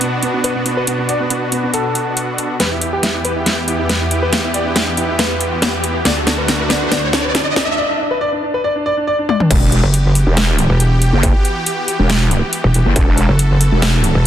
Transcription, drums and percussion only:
0.01 closed hi-hat
0.23 closed hi-hat
0.44 closed hi-hat
0.66 closed hi-hat
0.87 closed hi-hat
1.09 closed hi-hat
1.30 closed hi-hat
1.52 closed hi-hat
1.74 closed hi-hat
1.95 closed hi-hat
2.17 closed hi-hat
2.38 closed hi-hat
2.60 snare, closed hi-hat
2.81 closed hi-hat
3.03 snare, closed hi-hat
3.25 closed hi-hat
3.46 snare, closed hi-hat
3.68 closed hi-hat
3.89 snare, closed hi-hat
4.11 closed hi-hat
4.33 snare, closed hi-hat
4.54 closed hi-hat
4.76 snare, closed hi-hat
4.97 closed hi-hat
5.19 snare, closed hi-hat
5.41 closed hi-hat
5.62 snare, closed hi-hat
5.84 closed hi-hat
6.05 snare, closed hi-hat
6.27 snare, closed hi-hat
6.48 snare, closed hi-hat
6.70 snare, closed hi-hat
6.92 snare, closed hi-hat
7.13 snare, closed hi-hat
7.35 snare, closed hi-hat
7.56 snare, closed hi-hat
9.29 high tom
9.40 mid tom
9.51 kick, closed hi-hat, crash
9.72 closed hi-hat
9.94 closed hi-hat
10.15 open hi-hat
10.37 snare, closed hi-hat
10.58 closed hi-hat
10.80 closed hi-hat
11.02 closed hi-hat
11.23 kick, closed hi-hat
11.45 closed hi-hat
11.66 closed hi-hat
11.88 open hi-hat
12.10 snare, closed hi-hat
12.31 closed hi-hat
12.53 closed hi-hat
12.74 closed hi-hat
12.96 kick, closed hi-hat
13.18 closed hi-hat
13.39 closed hi-hat
13.61 open hi-hat
13.82 snare, closed hi-hat
14.04 closed hi-hat

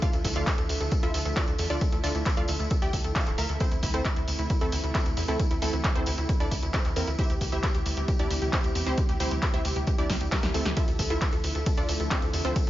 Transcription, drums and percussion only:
0.02 kick, closed hi-hat, tambourine
0.13 closed hi-hat, tambourine
0.25 kick, open hi-hat, tambourine
0.35 closed hi-hat, tambourine
0.47 kick, clap, closed hi-hat, tambourine
0.58 closed hi-hat, tambourine
0.69 open hi-hat, tambourine
0.81 closed hi-hat, tambourine
0.91 kick, closed hi-hat, tambourine
1.03 closed hi-hat, tambourine
1.14 open hi-hat, tambourine
1.25 closed hi-hat, tambourine
1.36 kick, clap, closed hi-hat, tambourine
1.48 closed hi-hat, tambourine
1.58 open hi-hat, tambourine
1.70 closed hi-hat, tambourine
1.81 kick, closed hi-hat, tambourine
1.92 closed hi-hat, tambourine
2.04 open hi-hat, tambourine
2.15 closed hi-hat, tambourine
2.25 kick, clap, closed hi-hat, tambourine
2.37 closed hi-hat, tambourine
2.48 open hi-hat, tambourine
2.60 closed hi-hat, tambourine
2.70 kick, closed hi-hat, tambourine
2.82 closed hi-hat, tambourine
2.93 kick, open hi-hat, tambourine
3.04 closed hi-hat, tambourine
3.16 kick, clap, closed hi-hat, tambourine
3.27 clap, closed hi-hat, tambourine
3.38 open hi-hat, tambourine
3.49 closed hi-hat, tambourine
3.60 kick, closed hi-hat, tambourine
3.71 closed hi-hat, tambourine
3.83 kick, open hi-hat, tambourine
3.94 closed hi-hat, tambourine
4.05 kick, clap, closed hi-hat, tambourine
4.16 closed hi-hat, tambourine
4.28 open hi-hat, tambourine
4.39 closed hi-hat, tambourine
4.50 kick, closed hi-hat, tambourine
4.61 closed hi-hat, tambourine
4.72 open hi-hat, tambourine
4.83 closed hi-hat, tambourine
4.95 kick, clap, closed hi-hat, tambourine
5.06 closed hi-hat, tambourine
5.17 open hi-hat, tambourine
5.28 closed hi-hat, tambourine
5.40 kick, closed hi-hat, tambourine
5.51 closed hi-hat, tambourine
5.62 open hi-hat, tambourine
5.73 closed hi-hat, tambourine
5.84 kick, clap, closed hi-hat, tambourine
5.95 closed hi-hat, tambourine
6.06 open hi-hat, tambourine
6.18 closed hi-hat, tambourine
6.29 kick, closed hi-hat, tambourine
6.40 closed hi-hat, tambourine
6.51 kick, open hi-hat, tambourine
6.63 closed hi-hat, tambourine
6.74 kick, clap, closed hi-hat, tambourine
6.85 clap, closed hi-hat, tambourine
6.96 open hi-hat, tambourine
7.07 closed hi-hat, tambourine
7.19 kick, closed hi-hat, tambourine
7.30 closed hi-hat, tambourine
7.41 kick, open hi-hat, tambourine
7.52 closed hi-hat, tambourine
7.63 kick, clap, closed hi-hat, tambourine
7.75 closed hi-hat, tambourine
7.86 open hi-hat, tambourine
7.97 closed hi-hat, tambourine
8.08 kick, closed hi-hat, tambourine
8.19 closed hi-hat, tambourine
8.30 open hi-hat, tambourine
8.42 closed hi-hat, tambourine
8.53 kick, clap, closed hi-hat, tambourine
8.63 closed hi-hat, tambourine
8.75 open hi-hat, tambourine
8.87 closed hi-hat, tambourine
8.97 kick, closed hi-hat, tambourine
9.09 closed hi-hat, tambourine
9.20 open hi-hat, tambourine
9.31 closed hi-hat, tambourine
9.42 kick, clap, closed hi-hat, tambourine
9.54 closed hi-hat, tambourine
9.65 open hi-hat, tambourine
9.76 closed hi-hat, tambourine
9.87 kick, closed hi-hat, tambourine
9.98 closed hi-hat, tambourine
10.10 kick, snare, open hi-hat, tambourine
10.20 closed hi-hat, tambourine
10.32 kick, snare, clap, closed hi-hat, tambourine
10.43 snare, closed hi-hat, tambourine
10.54 open hi-hat, tambourine
10.65 snare, closed hi-hat, tambourine
10.77 kick, closed hi-hat, ride, tambourine
10.88 closed hi-hat, tambourine
10.99 kick, open hi-hat, tambourine
11.10 closed hi-hat, tambourine
11.21 kick, clap, closed hi-hat, ride, tambourine
11.33 closed hi-hat, tambourine
11.44 open hi-hat, tambourine
11.55 closed hi-hat, tambourine
11.66 kick, closed hi-hat, ride, tambourine
11.77 closed hi-hat, tambourine
11.89 open hi-hat, tambourine
12.00 closed hi-hat, tambourine
12.11 kick, clap, closed hi-hat, ride, tambourine
12.22 closed hi-hat, tambourine
12.33 open hi-hat, tambourine
12.45 closed hi-hat, tambourine
12.56 kick, closed hi-hat, ride, tambourine

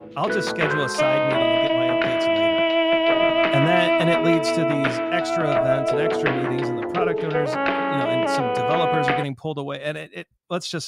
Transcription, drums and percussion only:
0.11 shaker
0.24 snare, closed hi-hat
0.46 kick, shaker
0.61 finger snap, snare, closed hi-hat, shaker
0.63 finger snap
0.81 shaker
0.94 open hi-hat
1.16 shaker
1.31 kick, closed hi-hat, shaker
1.52 snare, shaker
1.66 closed hi-hat
1.87 shaker
2.02 finger snap, snare, closed hi-hat, shaker
2.05 finger snap
2.23 shaker
2.36 closed hi-hat, shaker
2.58 kick, shaker
2.70 closed hi-hat, shaker
2.93 kick, shaker
3.06 snare, closed hi-hat
3.29 kick, shaker
3.44 finger snap, snare, closed hi-hat, shaker
3.46 finger snap
3.62 kick, shaker
3.77 open hi-hat
3.99 shaker
4.13 closed hi-hat, shaker
4.33 closed hi-hat, shaker
4.48 closed hi-hat
4.70 shaker
4.84 finger snap, snare, closed hi-hat, shaker
4.87 finger snap
5.06 shaker
5.19 closed hi-hat, shaker
5.40 kick, shaker
5.52 kick, closed hi-hat, shaker
5.75 shaker
5.88 closed hi-hat
6.10 kick, closed hi-hat, shaker
6.26 finger snap, snare, closed hi-hat, shaker
6.27 finger snap
6.44 kick, shaker
6.58 closed hi-hat
6.81 shaker
6.95 kick, closed hi-hat, shaker
7.16 snare, shaker
7.30 closed hi-hat, shaker
7.52 shaker
7.66 finger snap, snare, closed hi-hat, shaker
7.69 finger snap
7.88 shaker
8.01 closed hi-hat, shaker
8.23 kick, shaker
8.34 closed hi-hat, shaker
8.57 kick, shaker
8.71 snare, closed hi-hat, shaker
8.93 kick, shaker
9.08 finger snap, snare, closed hi-hat, shaker
9.10 finger snap

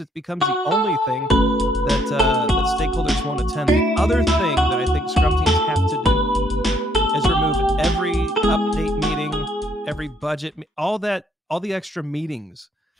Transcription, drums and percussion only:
1.30 kick, closed hi-hat
1.60 closed hi-hat
1.75 closed hi-hat
1.89 snare, closed hi-hat
2.19 closed hi-hat
2.34 closed hi-hat
2.49 kick, closed hi-hat
2.78 closed hi-hat
2.93 closed hi-hat
3.08 snare, closed hi-hat
3.38 closed hi-hat
3.53 closed hi-hat
3.68 closed hi-hat
3.97 closed hi-hat
4.12 closed hi-hat
4.27 snare, closed hi-hat
4.57 closed hi-hat
4.72 closed hi-hat
4.87 closed hi-hat
5.16 kick, closed hi-hat
5.31 closed hi-hat
5.46 snare, closed hi-hat
5.76 closed hi-hat
5.91 closed hi-hat
6.06 kick, closed hi-hat
6.35 closed hi-hat
6.50 closed hi-hat
6.65 snare, closed hi-hat
6.95 closed hi-hat
7.09 closed hi-hat
7.24 kick, closed hi-hat
7.54 closed hi-hat
7.69 closed hi-hat
7.84 snare, closed hi-hat
8.14 closed hi-hat
8.28 closed hi-hat
8.43 closed hi-hat
8.73 closed hi-hat
8.88 closed hi-hat
9.02 snare, closed hi-hat
9.32 closed hi-hat
9.47 closed hi-hat
9.62 closed hi-hat
9.91 kick, closed hi-hat
10.07 closed hi-hat
10.21 clap, closed hi-hat
10.51 clap, closed hi-hat
10.66 clap, closed hi-hat

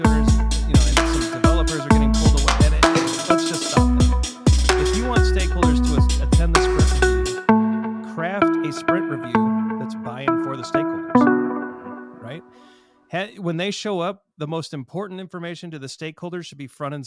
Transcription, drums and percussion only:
0.04 closed hi-hat
0.28 closed hi-hat
0.51 closed hi-hat
0.74 closed hi-hat
0.80 closed hi-hat
0.86 closed hi-hat
0.92 closed hi-hat
0.98 clap
1.05 closed hi-hat
1.13 closed hi-hat
1.21 closed hi-hat
1.44 closed hi-hat
1.67 closed hi-hat
1.91 closed hi-hat
2.14 closed hi-hat, open hi-hat
2.25 closed hi-hat
2.37 closed hi-hat
2.49 clap
2.60 closed hi-hat
2.84 clap, closed hi-hat
2.95 cross-stick
3.07 closed hi-hat
3.13 closed hi-hat
3.19 closed hi-hat
3.24 closed hi-hat
3.30 closed hi-hat
3.38 closed hi-hat
3.46 closed hi-hat
3.53 closed hi-hat
3.61 closed hi-hat
3.65 closed hi-hat
3.69 closed hi-hat
3.77 closed hi-hat
4.00 closed hi-hat
4.23 closed hi-hat
4.46 closed hi-hat
4.52 closed hi-hat
4.58 closed hi-hat
4.64 closed hi-hat
4.70 clap, closed hi-hat
4.77 closed hi-hat
4.85 closed hi-hat
4.93 closed hi-hat
5.16 closed hi-hat
5.39 closed hi-hat
5.63 closed hi-hat
5.86 closed hi-hat
6.09 closed hi-hat
6.32 closed hi-hat
6.56 clap, closed hi-hat
6.79 closed hi-hat
6.87 closed hi-hat
6.95 closed hi-hat
7.02 closed hi-hat
7.25 closed hi-hat

